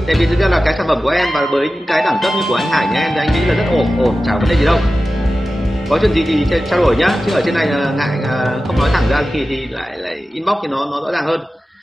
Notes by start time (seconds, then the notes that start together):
Already playing: B1 B4
0.13 A1 A2 G3 C4 E4 G4 A4 B4, kick, crash, ride
1.20 C6
1.89 A5
2.22 C6, snare
2.40 snare
2.58 A5, snare
2.74 high tom
2.91 high tom
2.96 G5
3.10 mid tom
3.28 A#1 A#2 F3 G#3 D4 G#4 A#4 C5, kick, snare, mid tom
3.34 D4 F5
3.48 mid tom
3.66 mid tom
3.72 A#3
3.86 floor tom
4.05 floor tom
4.25 floor tom
4.41 A2 C4
4.45 A1 G3 C4 G4 A4, kick, crash
4.50 C4 B4
4.57 E4
4.85 kick, crash
5.05 crash
5.25 kick, crash
5.46 crash
5.65 kick, crash
5.86 crash
6.05 kick, crash
6.26 crash
6.45 kick, crash
6.65 crash
6.85 kick, crash
7.08 snare
7.27 snare
7.44 high tom
7.64 high tom
7.85 mid tom
8.05 mid tom
8.25 mid tom
8.45 mid tom
8.65 floor tom
8.71 A2 C4
8.76 A1 G3 C4 G4 A4 B4, kick, snare, crash
8.83 C4
8.88 E4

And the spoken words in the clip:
Tại vì thực ra là cái sản phẩm của em và với những cái đẳng cấp như của anh Hải nhá em thì anh nghĩ là rất ổn ổn chả vấn đề gì đâu. Có chuyện gì thì trao đổi nhá. Chứ ở trên này à, ngại à, không nói thẳng ra thì thì lại lại inbox thì nó nó rõ ràng hơn.